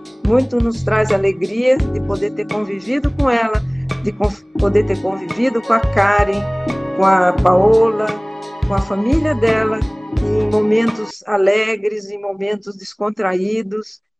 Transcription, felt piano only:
0, 0, Header, 1, 2, 480
1, 0, Start_track
1, 0, Tempo, 697674
1, 1240, Time_signature, 4, 2, 24, 8
1, 7643, End_track
2, 0, Start_track
2, 0, Title_t, "Felt piano"
2, 0, Program_c, 0, 0
2, 0, Control_c, 0, 64, 127
2, 0, Note_on_c, 0, 51, 74
2, 0, Note_on_c, 0, 56, 69
2, 0, Note_on_c, 0, 61, 75
2, 0, Note_on_c, 0, 66, 85
2, 1196, Note_off_c, 0, 51, 0
2, 1205, Note_off_c, 0, 56, 0
2, 1210, Note_on_c, 0, 51, 78
2, 1215, Note_off_c, 0, 61, 0
2, 1226, Note_on_c, 0, 56, 68
2, 1244, Note_on_c, 0, 61, 72
2, 1246, Note_off_c, 0, 66, 0
2, 1250, Control_c, 0, 64, 0
2, 1259, Note_on_c, 0, 66, 86
2, 1372, Control_c, 0, 64, 127
2, 3118, Note_off_c, 0, 51, 0
2, 3126, Note_off_c, 0, 56, 0
2, 3131, Note_on_c, 0, 51, 61
2, 3134, Note_off_c, 0, 61, 0
2, 3142, Note_off_c, 0, 66, 0
2, 3143, Note_on_c, 0, 56, 55
2, 3161, Note_on_c, 0, 61, 55
2, 3168, Control_c, 0, 64, 0
2, 3181, Note_on_c, 0, 65, 59
2, 3222, Note_off_c, 0, 65, 0
2, 3225, Note_on_c, 0, 66, 69
2, 3301, Control_c, 0, 64, 127
2, 4558, Note_off_c, 0, 51, 0
2, 4564, Note_off_c, 0, 56, 0
2, 4573, Note_off_c, 0, 61, 0
2, 4584, Note_on_c, 0, 51, 53
2, 4589, Note_on_c, 0, 56, 43
2, 4595, Note_off_c, 0, 66, 0
2, 4599, Note_on_c, 0, 61, 50
2, 4605, Note_on_c, 0, 66, 57
2, 5044, Note_off_c, 0, 51, 0
2, 5054, Note_on_c, 0, 51, 60
2, 5060, Note_off_c, 0, 56, 0
2, 5070, Note_on_c, 0, 56, 58
2, 5080, Note_off_c, 0, 61, 0
2, 5083, Note_off_c, 0, 66, 0
2, 5089, Control_c, 0, 64, 0
2, 5091, Note_on_c, 0, 61, 61
2, 5107, Note_on_c, 0, 66, 72
2, 5199, Control_c, 0, 64, 127
2, 6480, Note_off_c, 0, 51, 0
2, 6488, Note_off_c, 0, 56, 0
2, 6498, Note_off_c, 0, 61, 0
2, 6506, Note_off_c, 0, 66, 0
2, 6515, Note_on_c, 0, 51, 50
2, 6526, Note_on_c, 0, 56, 47
2, 6534, Note_on_c, 0, 61, 50
2, 6545, Note_on_c, 0, 66, 53
2, 6954, Note_off_c, 0, 51, 0
2, 6964, Note_on_c, 0, 51, 64
2, 6973, Note_off_c, 0, 56, 0
2, 6983, Note_on_c, 0, 56, 62
2, 6990, Note_off_c, 0, 61, 0
2, 7000, Note_on_c, 0, 61, 59
2, 7008, Note_off_c, 0, 66, 0
2, 7008, Control_c, 0, 64, 0
2, 7018, Note_on_c, 0, 66, 74
2, 7137, Control_c, 0, 64, 127
2, 7643, Note_off_c, 0, 51, 0
2, 7643, Note_off_c, 0, 56, 0
2, 7643, Note_off_c, 0, 61, 0
2, 7643, Note_off_c, 0, 66, 0
2, 7643, End_track
0, 0, End_of_file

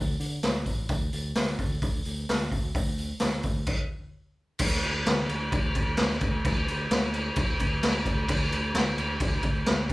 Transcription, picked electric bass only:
0, 0, Header, 1, 2, 480
1, 0, Start_track
1, 0, Tempo, 461538
1, 931, Time_signature, 4, 2, 24, 8
1, 10326, End_track
2, 0, Start_track
2, 0, Title_t, "Picked electric bass"
2, 0, Program_c, 0, 34
2, 0, Note_on_c, 0, 38, 79
2, 160, Note_off_c, 0, 38, 0
2, 207, Note_on_c, 0, 50, 79
2, 401, Note_off_c, 0, 50, 0
2, 462, Note_on_c, 0, 38, 83
2, 650, Note_off_c, 0, 38, 0
2, 689, Note_on_c, 0, 33, 84
2, 883, Note_off_c, 0, 33, 0
2, 929, Note_on_c, 0, 38, 90
2, 1124, Note_off_c, 0, 38, 0
2, 1178, Note_on_c, 0, 38, 83
2, 1370, Note_off_c, 0, 38, 0
2, 1411, Note_on_c, 0, 38, 85
2, 1606, Note_off_c, 0, 38, 0
2, 1655, Note_on_c, 0, 38, 85
2, 1849, Note_off_c, 0, 38, 0
2, 1892, Note_on_c, 0, 38, 81
2, 2088, Note_off_c, 0, 38, 0
2, 2145, Note_on_c, 0, 38, 74
2, 2336, Note_off_c, 0, 38, 0
2, 2391, Note_on_c, 0, 38, 80
2, 2580, Note_off_c, 0, 38, 0
2, 2616, Note_on_c, 0, 38, 83
2, 2811, Note_off_c, 0, 38, 0
2, 2855, Note_on_c, 0, 38, 88
2, 3244, Note_off_c, 0, 38, 0
2, 3347, Note_on_c, 0, 38, 85
2, 3538, Note_off_c, 0, 38, 0
2, 3581, Note_on_c, 0, 38, 78
2, 3775, Note_off_c, 0, 38, 0
2, 4785, Note_on_c, 0, 38, 93
2, 4987, Note_off_c, 0, 38, 0
2, 5026, Note_on_c, 0, 38, 85
2, 5228, Note_off_c, 0, 38, 0
2, 5260, Note_on_c, 0, 38, 91
2, 5464, Note_off_c, 0, 38, 0
2, 5496, Note_on_c, 0, 38, 88
2, 5702, Note_off_c, 0, 38, 0
2, 5742, Note_on_c, 0, 38, 93
2, 5945, Note_off_c, 0, 38, 0
2, 5983, Note_on_c, 0, 38, 89
2, 6185, Note_off_c, 0, 38, 0
2, 6224, Note_on_c, 0, 38, 87
2, 6426, Note_off_c, 0, 38, 0
2, 6461, Note_on_c, 0, 38, 85
2, 6663, Note_off_c, 0, 38, 0
2, 6705, Note_on_c, 0, 38, 94
2, 6906, Note_off_c, 0, 38, 0
2, 6936, Note_on_c, 0, 38, 87
2, 7140, Note_off_c, 0, 38, 0
2, 7184, Note_on_c, 0, 38, 94
2, 7586, Note_off_c, 0, 38, 0
2, 7659, Note_on_c, 0, 38, 91
2, 7861, Note_off_c, 0, 38, 0
2, 7902, Note_on_c, 0, 38, 89
2, 8102, Note_off_c, 0, 38, 0
2, 8144, Note_on_c, 0, 38, 88
2, 8343, Note_off_c, 0, 38, 0
2, 8381, Note_on_c, 0, 38, 89
2, 8581, Note_off_c, 0, 38, 0
2, 8618, Note_on_c, 0, 38, 97
2, 8818, Note_off_c, 0, 38, 0
2, 8855, Note_on_c, 0, 38, 89
2, 9056, Note_off_c, 0, 38, 0
2, 9093, Note_on_c, 0, 38, 94
2, 9295, Note_off_c, 0, 38, 0
2, 9335, Note_on_c, 0, 38, 89
2, 9535, Note_off_c, 0, 38, 0
2, 9575, Note_on_c, 0, 38, 88
2, 9775, Note_off_c, 0, 38, 0
2, 9811, Note_on_c, 0, 38, 84
2, 10012, Note_off_c, 0, 38, 0
2, 10073, Note_on_c, 0, 38, 91
2, 10265, Note_off_c, 0, 38, 0
2, 10291, Note_on_c, 0, 38, 87
2, 10326, Note_off_c, 0, 38, 0
2, 10326, End_track
0, 0, End_of_file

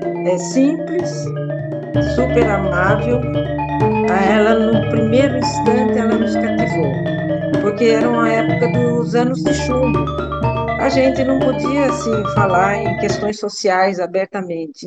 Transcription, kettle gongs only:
0, 0, Header, 1, 2, 480
1, 0, Start_track
1, 0, Tempo, 485830
1, 35, Time_signature, 4, 2, 24, 8
1, 1473, Tempo, 464396
1, 7713, Tempo, 485044
1, 13426, End_track
2, 0, Start_track
2, 0, Title_t, "Kettle gongs"
2, 0, Program_c, 0, 14
2, 0, Note_on_c, 0, 53, 58
2, 39, Note_on_c, 0, 65, 52
2, 484, Note_off_c, 0, 53, 0
2, 524, Note_on_c, 0, 63, 38
2, 603, Note_off_c, 0, 63, 0
2, 998, Note_on_c, 0, 50, 45
2, 1436, Note_off_c, 0, 65, 0
2, 1473, Note_on_c, 0, 63, 35
2, 1556, Note_off_c, 0, 63, 0
2, 1949, Note_on_c, 0, 62, 75
2, 2002, Note_on_c, 0, 38, 99
2, 2390, Note_off_c, 0, 50, 0
2, 2432, Note_on_c, 0, 63, 43
2, 2514, Note_off_c, 0, 63, 0
2, 3345, Note_off_c, 0, 62, 0
2, 3387, Note_on_c, 0, 63, 46
2, 3469, Note_off_c, 0, 63, 0
2, 3876, Note_on_c, 0, 69, 65
2, 4348, Note_on_c, 0, 63, 53
2, 4430, Note_off_c, 0, 63, 0
2, 4804, Note_off_c, 0, 38, 0
2, 4827, Note_on_c, 0, 45, 70
2, 5264, Note_off_c, 0, 69, 0
2, 5300, Note_on_c, 0, 63, 49
2, 5382, Note_off_c, 0, 63, 0
2, 5782, Note_on_c, 0, 69, 66
2, 6218, Note_off_c, 0, 45, 0
2, 6254, Note_on_c, 0, 63, 53
2, 6336, Note_off_c, 0, 63, 0
2, 6737, Note_on_c, 0, 50, 65
2, 7186, Note_off_c, 0, 69, 0
2, 7223, Note_on_c, 0, 63, 47
2, 7305, Note_off_c, 0, 63, 0
2, 7710, Note_on_c, 0, 62, 73
2, 8144, Note_off_c, 0, 50, 0
2, 8180, Note_on_c, 0, 63, 51
2, 8260, Note_off_c, 0, 63, 0
2, 8656, Note_on_c, 0, 50, 60
2, 9095, Note_off_c, 0, 62, 0
2, 9146, Note_on_c, 0, 63, 47
2, 9226, Note_off_c, 0, 63, 0
2, 9624, Note_on_c, 0, 62, 56
2, 9673, Note_on_c, 0, 38, 86
2, 10057, Note_off_c, 0, 50, 0
2, 11027, Note_off_c, 0, 62, 0
2, 11060, Note_on_c, 0, 63, 39
2, 11139, Note_off_c, 0, 63, 0
2, 11533, Note_on_c, 0, 62, 49
2, 12033, Note_on_c, 0, 63, 41
2, 12112, Note_off_c, 0, 63, 0
2, 12497, Note_off_c, 0, 38, 0
2, 12511, Note_on_c, 0, 50, 48
2, 12945, Note_off_c, 0, 62, 0
2, 12990, Note_on_c, 0, 63, 43
2, 13069, Note_off_c, 0, 63, 0
2, 13426, Note_off_c, 0, 50, 0
2, 13426, End_track
0, 0, End_of_file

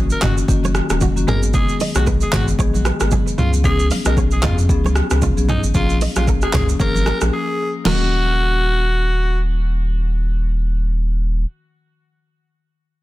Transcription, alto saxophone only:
0, 0, Header, 1, 2, 480
1, 0, Start_track
1, 0, Key_signature, -6, "minor"
1, 0, Tempo, 526316
1, 1402, Time_signature, 4, 2, 24, 8
1, 11881, End_track
2, 0, Start_track
2, 0, Title_t, "Alto saxophone"
2, 0, Program_c, 0, 65
2, 109, Note_on_c, 0, 70, 77
2, 192, Note_off_c, 0, 70, 0
2, 210, Note_on_c, 0, 66, 75
2, 325, Note_off_c, 0, 66, 0
2, 1171, Note_on_c, 0, 70, 80
2, 1285, Note_off_c, 0, 70, 0
2, 1409, Note_on_c, 0, 68, 102
2, 1610, Note_off_c, 0, 68, 0
2, 1789, Note_on_c, 0, 66, 81
2, 1871, Note_off_c, 0, 66, 0
2, 2030, Note_on_c, 0, 68, 79
2, 2112, Note_off_c, 0, 68, 0
2, 2129, Note_on_c, 0, 66, 87
2, 2245, Note_off_c, 0, 66, 0
2, 3089, Note_on_c, 0, 65, 79
2, 3204, Note_off_c, 0, 65, 0
2, 3329, Note_on_c, 0, 68, 117
2, 3530, Note_off_c, 0, 68, 0
2, 3706, Note_on_c, 0, 70, 85
2, 3790, Note_off_c, 0, 70, 0
2, 3946, Note_on_c, 0, 68, 78
2, 4030, Note_off_c, 0, 68, 0
2, 4048, Note_on_c, 0, 65, 89
2, 4163, Note_off_c, 0, 65, 0
2, 5008, Note_on_c, 0, 63, 85
2, 5124, Note_off_c, 0, 63, 0
2, 5247, Note_on_c, 0, 65, 105
2, 5449, Note_off_c, 0, 65, 0
2, 5627, Note_on_c, 0, 65, 92
2, 5710, Note_off_c, 0, 65, 0
2, 5867, Note_on_c, 0, 68, 78
2, 5950, Note_off_c, 0, 68, 0
2, 5969, Note_on_c, 0, 68, 82
2, 6084, Note_off_c, 0, 68, 0
2, 6209, Note_on_c, 0, 70, 114
2, 6562, Note_off_c, 0, 70, 0
2, 6689, Note_on_c, 0, 68, 88
2, 7042, Note_off_c, 0, 68, 0
2, 7169, Note_on_c, 0, 66, 99
2, 8569, Note_off_c, 0, 66, 0
2, 11881, End_track
0, 0, End_of_file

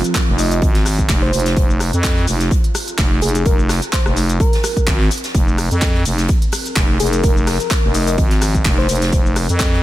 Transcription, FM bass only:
0, 0, Header, 1, 2, 480
1, 0, Start_track
1, 0, Key_signature, -4, "minor"
1, 0, Tempo, 472441
1, 1591, Time_signature, 4, 2, 24, 8
1, 9986, End_track
2, 0, Start_track
2, 0, Title_t, "FM bass"
2, 0, Program_c, 0, 39
2, 283, Note_on_c, 0, 29, 99
2, 614, Note_off_c, 0, 29, 0
2, 631, Note_on_c, 0, 32, 96
2, 1094, Note_off_c, 0, 32, 0
2, 1111, Note_on_c, 0, 29, 100
2, 1334, Note_off_c, 0, 29, 0
2, 1351, Note_on_c, 0, 29, 97
2, 1574, Note_off_c, 0, 29, 0
2, 1591, Note_on_c, 0, 29, 98
2, 1942, Note_off_c, 0, 29, 0
2, 1963, Note_on_c, 0, 41, 99
2, 2294, Note_off_c, 0, 41, 0
2, 2312, Note_on_c, 0, 29, 95
2, 2535, Note_off_c, 0, 29, 0
2, 3032, Note_on_c, 0, 29, 101
2, 3254, Note_off_c, 0, 29, 0
2, 3271, Note_on_c, 0, 29, 91
2, 3494, Note_off_c, 0, 29, 0
2, 3511, Note_on_c, 0, 29, 98
2, 3862, Note_off_c, 0, 29, 0
2, 4123, Note_on_c, 0, 29, 100
2, 4454, Note_off_c, 0, 29, 0
2, 4951, Note_on_c, 0, 32, 102
2, 5174, Note_off_c, 0, 32, 0
2, 5431, Note_on_c, 0, 29, 95
2, 5782, Note_off_c, 0, 29, 0
2, 5803, Note_on_c, 0, 41, 99
2, 6134, Note_off_c, 0, 41, 0
2, 6152, Note_on_c, 0, 29, 95
2, 6374, Note_off_c, 0, 29, 0
2, 6872, Note_on_c, 0, 29, 100
2, 7094, Note_off_c, 0, 29, 0
2, 7112, Note_on_c, 0, 29, 91
2, 7334, Note_off_c, 0, 29, 0
2, 7352, Note_on_c, 0, 29, 96
2, 7702, Note_off_c, 0, 29, 0
2, 7963, Note_on_c, 0, 29, 99
2, 8294, Note_off_c, 0, 29, 0
2, 8312, Note_on_c, 0, 32, 97
2, 8774, Note_off_c, 0, 32, 0
2, 8792, Note_on_c, 0, 29, 98
2, 9014, Note_off_c, 0, 29, 0
2, 9032, Note_on_c, 0, 29, 93
2, 9254, Note_off_c, 0, 29, 0
2, 9272, Note_on_c, 0, 29, 93
2, 9622, Note_off_c, 0, 29, 0
2, 9643, Note_on_c, 0, 41, 97
2, 9974, Note_off_c, 0, 41, 0
2, 9986, End_track
0, 0, End_of_file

